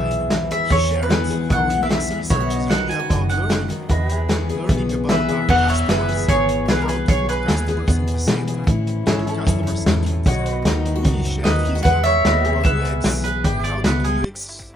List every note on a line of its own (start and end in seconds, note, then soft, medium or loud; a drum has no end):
0.00 0.51 B1 medium
0.00 0.69 E2 medium
0.00 0.31 B2 medium
0.00 0.30 E3 medium
0.00 1.10 B3 medium
0.00 0.50 G#4 medium
0.00 2.28 G#4 medium
0.00 2.28 B4 medium
0.00 0.51 E5 medium
0.00 2.29 E5 medium
0.11 closed hi-hat medium
0.30 0.68 E3 medium
0.30 snare loud
0.30 closed hi-hat medium
0.51 0.68 G#4 medium
0.51 0.72 E5 medium
0.51 closed hi-hat medium
0.70 2.30 E2 medium
0.70 1.31 E2 medium
0.70 1.29 G#4 medium
0.70 0.99 C#5 medium
0.70 kick medium
0.70 closed hi-hat medium
0.90 closed hi-hat medium
1.03 1.48 B4 medium
1.09 1.88 E3 medium
1.09 1.50 B3 medium
1.09 snare loud
1.09 closed hi-hat medium
1.30 2.09 G#4 medium
1.30 closed hi-hat medium
1.50 2.11 B1 medium
1.50 1.90 B2 medium
1.50 2.70 B3 medium
1.50 1.82 F#5 medium
1.50 kick loud
1.50 closed hi-hat medium
1.70 closed hi-hat medium
1.83 1.87 E5 medium
1.89 2.27 E3 medium
1.89 2.19 E5 medium
1.89 snare loud
1.89 closed hi-hat medium
2.10 2.28 G#4 medium
2.10 closed hi-hat medium
2.30 2.91 B1 medium
2.30 2.70 B2 medium
2.30 2.40 E4 medium
2.30 3.88 F#4 medium
2.30 3.88 B4 medium
2.30 2.69 C#5 medium
2.30 2.52 E5 medium
2.30 kick loud
2.30 closed hi-hat medium
2.40 2.90 F#4 soft
2.50 3.89 D#5 medium
2.50 closed hi-hat medium
2.70 3.68 D#3 medium
2.70 3.10 D#4 medium
2.70 2.89 F#5 medium
2.70 snare loud
2.70 closed hi-hat medium
2.89 2.99 E4 medium
2.89 3.28 G#5 medium
2.89 closed hi-hat medium
2.99 3.89 F#4 medium
3.10 3.71 F#1 medium
3.10 3.88 F#2 medium
3.10 3.88 D#4 medium
3.10 kick loud
3.10 closed hi-hat medium
3.30 4.46 F#5 medium
3.30 closed hi-hat medium
3.49 3.70 C#3 medium
3.49 snare loud
3.49 closed hi-hat medium
3.69 3.89 D#3 medium
3.69 closed hi-hat medium
3.89 5.47 E2 medium
3.89 4.50 E2 medium
3.89 4.16 F#4 medium
3.89 4.49 G#4 medium
3.89 5.48 B4 medium
3.89 4.12 D#5 medium
3.89 kick loud
3.89 closed hi-hat medium
4.09 5.49 E5 medium
4.09 closed hi-hat medium
4.16 5.48 G#4 medium
4.29 5.08 E3 medium
4.29 4.69 B3 medium
4.29 snare loud
4.29 closed hi-hat medium
4.49 5.27 G#4 medium
4.49 closed hi-hat medium
4.69 5.29 B1 medium
4.69 5.09 B2 medium
4.69 5.88 B3 medium
4.69 kick loud
4.69 closed hi-hat medium
4.89 closed hi-hat medium
5.09 5.47 E3 medium
5.09 5.47 B4 medium
5.09 5.49 E5 medium
5.09 snare loud
5.09 closed hi-hat medium
5.29 5.46 G#4 medium
5.29 closed hi-hat medium
5.48 5.88 E1 medium
5.48 7.08 E2 medium
5.48 6.09 G#4 medium
5.48 5.68 B4 medium
5.48 5.70 F#5 loud
5.48 kick loud
5.48 crash loud
5.68 5.88 C#5 medium
5.68 5.88 E5 medium
5.68 closed hi-hat medium
5.88 6.27 F#1 medium
5.88 6.68 E3 medium
5.88 6.29 B3 medium
5.88 8.65 G#4 medium
5.88 6.26 B4 medium
5.88 8.66 B4 medium
5.88 6.30 E5 medium
5.88 8.66 E5 medium
5.88 snare loud
5.88 closed hi-hat medium
6.09 6.88 G#4 medium
6.09 closed hi-hat medium
6.28 6.67 G#1 medium
6.28 6.68 B2 medium
6.28 7.47 B3 medium
6.28 6.66 G#4 medium
6.28 6.69 C#5 medium
6.28 kick loud
6.28 closed hi-hat medium
6.49 closed hi-hat medium
6.68 7.07 C2 medium
6.68 8.26 E3 medium
6.68 6.82 G#4 medium
6.68 6.81 B4 medium
6.68 snare loud
6.68 closed hi-hat medium
6.82 6.88 A#4 medium
6.88 7.07 G#4 medium
6.88 7.06 G#4 medium
6.88 7.09 B4 medium
6.88 closed hi-hat medium
7.08 7.47 B1 medium
7.08 7.68 G#4 medium
7.08 7.27 G#4 medium
7.08 7.29 C#5 medium
7.08 kick loud
7.08 closed hi-hat medium
7.29 8.04 G#4 medium
7.29 8.04 B4 medium
7.29 closed hi-hat medium
7.48 7.87 D#2 medium
7.48 7.87 B3 medium
7.48 snare loud
7.48 closed hi-hat medium
7.68 8.47 G#4 medium
7.68 closed hi-hat medium
7.88 8.27 E2 medium
7.88 8.28 B2 medium
7.88 8.68 B3 medium
7.88 kick loud
7.88 closed hi-hat medium
8.07 closed hi-hat medium
8.27 8.66 B2 loud
8.27 8.65 E3 medium
8.27 snare loud
8.27 closed hi-hat medium
8.47 8.65 G#4 medium
8.47 closed hi-hat medium
8.67 9.06 A2 medium
8.67 9.05 E3 medium
8.67 9.06 C#4 medium
8.67 9.26 E4 medium
8.67 kick loud
8.67 closed hi-hat medium
8.87 closed hi-hat medium
9.06 9.46 G#2 medium
9.06 10.24 E3 medium
9.06 9.46 C#4 medium
9.06 9.27 G#4 medium
9.06 10.26 C#5 medium
9.06 10.26 E5 medium
9.06 snare loud
9.06 closed hi-hat medium
9.27 10.26 E4 medium
9.27 10.25 A4 medium
9.27 closed hi-hat medium
9.46 9.86 E2 medium
9.46 9.85 F#2 medium
9.46 10.24 C#4 medium
9.46 kick loud
9.46 closed hi-hat medium
9.67 closed hi-hat medium
9.86 10.25 E2 medium
9.86 10.06 G#2 medium
9.86 snare loud
9.86 closed hi-hat medium
10.06 10.25 A2 medium
10.06 closed hi-hat medium
10.26 10.65 B1 medium
10.26 10.66 B2 medium
10.26 10.85 F#4 medium
10.26 11.85 F#4 medium
10.26 10.53 C#5 medium
10.26 kick loud
10.26 closed hi-hat medium
10.30 11.86 D#5 medium
10.46 closed hi-hat medium
10.53 11.85 B4 medium
10.65 11.04 D#2 medium
10.65 11.43 D#3 medium
10.65 11.05 D#4 medium
10.65 snare loud
10.65 closed hi-hat medium
10.85 10.95 E4 medium
10.85 closed hi-hat medium
10.95 11.65 F#4 medium
11.05 11.44 C#2 medium
11.05 11.83 F#2 medium
11.05 11.83 D#4 medium
11.05 kick loud
11.05 closed hi-hat medium
11.25 closed hi-hat medium
11.44 11.84 D#2 medium
11.44 11.82 D#3 medium
11.44 11.82 B4 medium
11.44 11.82 D#5 medium
11.44 snare loud
11.44 closed hi-hat medium
11.65 11.75 E4 medium
11.65 closed hi-hat medium
11.75 11.85 F#4 medium
11.83 12.24 E2 medium
11.83 12.45 G#4 medium
11.83 12.03 B4 medium
11.83 12.05 F#5 loud
11.83 kick loud
11.83 closed hi-hat medium
12.04 12.61 C#5 medium
12.04 12.62 E5 medium
12.04 closed hi-hat medium
12.25 12.64 D#2 loud
12.25 12.65 B3 medium
12.25 12.52 F#4 medium
12.25 14.25 B4 medium
12.25 12.49 D#5 medium
12.25 snare loud
12.25 closed hi-hat medium
12.45 13.23 G#4 medium
12.45 14.25 E5 medium
12.45 closed hi-hat medium
12.52 14.25 G#4 medium
12.64 13.04 C#2 medium
12.64 13.05 B2 medium
12.64 13.85 B3 soft
12.64 14.25 B4 medium
12.64 14.25 E5 loud
12.64 kick loud
12.64 closed hi-hat medium
12.85 closed hi-hat medium
13.04 13.44 B1 medium
13.04 13.42 E3 medium
13.04 snare loud
13.04 closed hi-hat medium
13.24 13.42 G#4 medium
13.24 13.44 B4 medium
13.24 closed hi-hat medium
13.44 13.84 G#1 medium
13.44 13.64 G4 medium
13.44 14.04 G#4 medium
13.44 kick loud
13.44 closed hi-hat medium
13.64 13.84 D5 medium
13.64 closed hi-hat medium
13.84 14.23 C#2 medium
13.84 14.25 B3 medium
13.84 14.04 B4 medium
13.84 snare loud
13.84 closed hi-hat medium
14.04 14.25 G#4 medium
14.04 closed hi-hat medium